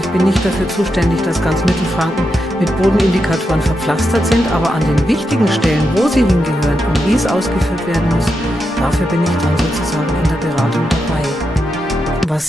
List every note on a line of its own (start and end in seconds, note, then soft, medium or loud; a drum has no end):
0.00 0.15 F2 medium
0.00 0.98 F3 medium
0.00 0.12 A3 medium
0.00 6.26 C4 medium
0.00 0.98 F4 medium
0.00 0.98 G4 medium
0.00 6.26 G4 medium
0.00 0.98 A4 medium
0.00 closed hi-hat loud
0.20 0.31 F2 medium
0.20 0.28 C4 loud
0.20 closed hi-hat soft
0.36 0.50 F3 medium
0.36 kick loud
0.36 snare loud
0.36 closed hi-hat medium
0.53 0.64 F1 medium
0.53 0.67 G3 medium
0.53 closed hi-hat soft
0.69 0.83 A3 medium
0.69 open hi-hat medium
0.86 0.97 F1 medium
0.86 0.94 C4 medium
0.86 closed hi-hat soft
1.02 1.16 E3 loud
1.02 6.26 A3 medium
1.02 1.97 C4 loud
1.02 1.97 G4 medium
1.02 1.97 A4 loud
1.02 kick loud
1.02 closed hi-hat medium
1.18 1.32 G3 loud
1.18 closed hi-hat soft
1.35 1.47 A1 loud
1.35 1.49 A3 medium
1.35 closed hi-hat loud
1.52 1.63 A1 medium
1.52 1.66 C4 medium
1.52 closed hi-hat soft
1.68 1.84 E3 loud
1.68 kick loud
1.68 snare loud
1.68 closed hi-hat medium
1.85 1.96 A1 medium
1.85 1.93 C4 medium
1.85 closed hi-hat soft
2.01 2.09 A3 medium
2.01 3.62 C4 medium
2.01 3.62 G4 medium
2.01 3.62 A4 loud
2.01 closed hi-hat loud
2.17 2.29 A1 medium
2.17 2.26 C4 loud
2.17 closed hi-hat soft
2.34 2.48 E3 medium
2.34 kick loud
2.34 closed hi-hat medium
2.50 2.64 G3 medium
2.50 closed hi-hat soft
2.67 2.79 G1 medium
2.67 2.81 A3 medium
2.67 closed hi-hat medium
2.83 2.95 A1 medium
2.83 2.92 C4 medium
2.83 closed hi-hat soft
3.00 3.14 E3 loud
3.00 kick loud
3.00 snare loud
3.00 closed hi-hat medium
3.16 3.28 A1 medium
3.16 3.30 G3 loud
3.16 closed hi-hat soft
3.33 3.47 A3 medium
3.33 open hi-hat medium
3.49 3.61 A1 medium
3.49 3.63 C4 medium
3.49 closed hi-hat soft
3.66 3.81 E3 loud
3.66 4.61 C4 loud
3.66 4.61 G4 medium
3.66 4.61 A4 loud
3.66 kick loud
3.66 closed hi-hat medium
3.82 3.91 C4 medium
3.82 closed hi-hat soft
3.99 4.10 E2 loud
3.99 4.07 A3 medium
3.99 closed hi-hat loud
4.15 4.27 E2 medium
4.15 4.24 C4 loud
4.15 snare soft
4.15 closed hi-hat soft
4.32 4.46 E3 medium
4.32 kick loud
4.32 snare loud
4.32 closed hi-hat medium
4.48 4.60 A1 medium
4.48 4.62 G3 medium
4.48 closed hi-hat soft
4.65 4.79 A3 medium
4.65 5.93 C4 medium
4.65 5.93 G4 medium
4.65 5.93 A4 medium
4.65 closed hi-hat medium
4.81 4.93 A1 medium
4.81 4.90 C4 medium
4.81 closed hi-hat soft
4.97 5.12 E3 loud
4.97 kick loud
4.97 closed hi-hat medium
5.14 5.28 G3 loud
5.14 closed hi-hat soft
5.30 5.42 A2 medium
5.30 5.39 C4 medium
5.30 closed hi-hat medium
5.47 5.59 A2 medium
5.47 5.61 G3 loud
5.47 closed hi-hat soft
5.63 5.79 C4 medium
5.63 kick loud
5.63 snare loud
5.63 closed hi-hat medium
5.80 5.92 A1 medium
5.80 5.94 C4 medium
5.80 closed hi-hat soft
5.96 6.12 A3 medium
5.96 6.26 C4 loud
5.96 6.26 G4 medium
5.96 6.26 C5 loud
5.96 open hi-hat medium
6.13 6.25 A1 medium
6.13 6.21 C4 medium
6.13 closed hi-hat soft
6.29 6.45 D3 loud
6.29 11.53 G#3 medium
6.29 8.91 A#3 medium
6.29 11.53 D4 medium
6.29 7.25 D4 loud
6.29 7.25 G#4 medium
6.29 7.25 A#4 loud
6.29 kick loud
6.29 closed hi-hat medium
6.46 6.54 A#3 medium
6.46 closed hi-hat soft
6.62 6.74 A#1 medium
6.62 6.71 G#3 medium
6.62 closed hi-hat medium
6.79 6.91 A#1 medium
6.79 6.87 A#3 loud
6.79 closed hi-hat soft
6.95 7.09 D3 medium
6.95 kick loud
6.95 snare loud
6.95 closed hi-hat medium
7.12 7.24 A#1 medium
7.12 7.26 F3 medium
7.12 closed hi-hat soft
7.28 7.42 G#3 medium
7.28 8.89 D4 medium
7.28 8.89 G#4 medium
7.28 8.89 A#4 medium
7.28 closed hi-hat medium
7.45 7.57 A#1 medium
7.45 7.53 A#3 medium
7.45 closed hi-hat soft
7.61 7.75 D3 loud
7.61 kick loud
7.61 closed hi-hat medium
7.78 7.92 F3 loud
7.78 closed hi-hat soft
7.94 8.06 G#1 medium
7.94 8.08 G#3 medium
7.94 closed hi-hat medium
8.11 8.23 A#1 medium
8.11 8.25 D3 medium
8.11 closed hi-hat soft
8.27 8.43 D3 loud
8.27 kick loud
8.27 snare loud
8.27 closed hi-hat medium
8.44 8.56 A#1 medium
8.44 8.52 A#3 medium
8.44 closed hi-hat soft
8.60 8.69 G#3 medium
8.60 open hi-hat medium
8.77 8.88 A#1 medium
8.77 8.85 A#3 loud
8.77 closed hi-hat soft
8.93 9.07 D3 medium
8.93 11.54 C4 medium
8.93 9.88 D4 loud
8.93 9.88 G#4 medium
8.93 9.88 A#4 loud
8.93 kick loud
8.93 closed hi-hat medium
9.10 9.24 F3 medium
9.10 closed hi-hat soft
9.26 9.38 F2 medium
9.26 9.40 G#3 medium
9.26 closed hi-hat medium
9.43 9.54 F2 medium
9.43 9.51 A#3 medium
9.43 snare soft
9.43 closed hi-hat soft
9.59 9.73 D3 loud
9.59 kick loud
9.59 snare loud
9.59 closed hi-hat medium
9.76 9.87 A#1 medium
9.76 9.90 F3 loud
9.76 closed hi-hat soft
9.92 10.06 G#3 medium
9.92 11.53 D4 medium
9.92 11.53 G#4 medium
9.92 11.53 A#4 medium
9.92 closed hi-hat medium
10.09 10.20 A#1 medium
10.09 10.23 D3 medium
10.09 closed hi-hat soft
10.25 10.41 D3 loud
10.25 kick loud
10.25 closed hi-hat medium
10.42 10.50 A#3 medium
10.42 closed hi-hat soft
10.58 10.70 A#2 medium
10.58 10.67 G#3 medium
10.58 closed hi-hat medium
10.75 10.86 A#2 medium
10.75 10.83 A#3 loud
10.75 closed hi-hat soft
10.91 11.05 D3 medium
10.91 kick loud
10.91 snare loud
10.91 closed hi-hat medium
11.07 11.19 A#1 medium
11.07 11.22 F3 medium
11.07 closed hi-hat soft
11.24 11.38 G#3 medium
11.24 open hi-hat medium
11.40 11.52 A#1 medium
11.40 11.49 A#3 medium
11.40 closed hi-hat soft
11.56 11.71 D#3 medium
11.56 12.26 D#3 medium
11.56 12.26 A#3 medium
11.56 12.26 D#4 loud
11.56 12.26 F4 medium
11.56 12.26 G4 loud
11.56 12.26 G4 medium
11.56 kick loud
11.56 closed hi-hat medium
11.73 11.87 F3 loud
11.73 closed hi-hat soft
11.90 12.02 D#1 loud
11.90 12.04 G3 medium
11.90 closed hi-hat medium
12.06 12.18 D#1 medium
12.06 12.20 D#3 medium
12.06 closed hi-hat soft
12.23 12.26 D#3 loud
12.23 snare loud
12.23 closed hi-hat medium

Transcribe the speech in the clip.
ich bin nicht dafür zuständig, dass ganz Mittelfranken mit Bodenindikatoren verpflastert sind, aber an den wichtigen Stellen, wo sie hingehören und wie es ausgeführt werden muss, dafür bin ich dann sozusagen in der Beratung dabei. Was